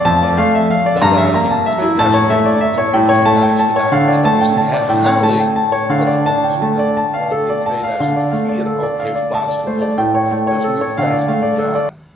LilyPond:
<<
  \new Staff \with { instrumentName = "Grand piano" } { \time 6/8 \key d \minor \tempo 4. = 61 a''16 d''16 f''16 e''16 f''16 d''16 bes''16 e''16 bes''16 a''16 e''16 e'16 | a''16 cis''16 e''16 d''16 e''16 cis''16 g''16 cis''16 a''16 g''16 a''16 cis''16 | f''16 d''16 a''16 g''16 a''16 d''16 g''16 cis''16 a''16 g''16 a''16 cis''16 | f''16 d''16 a''16 g''16 a''16 d''16 a''16 f''16 a'16 d''16 a''16 f''16 |
f''16 d''16 f''16 d''16 a'16 d''16 f''16 d''16 a''16 d''16 c''16 d''16 | g''16 cis''16 g''16 cis''16 a'16 cis''16 f''16 d''16 f''16 d''16 a'16 d''16 | }
  \new Staff \with { instrumentName = "Grand piano" } { \time 6/8 \key d \minor f,8 a8 r8 g,8 bes8 r8 | a,8 a8 r8 a,8 a8 r8 | d8 a8 r8 a,8 a8 r8 | d8 d'8 a8 r4. |
d8 a8 r4. a8 | a,8 a8 r8 d8 a8 r8 | }
>>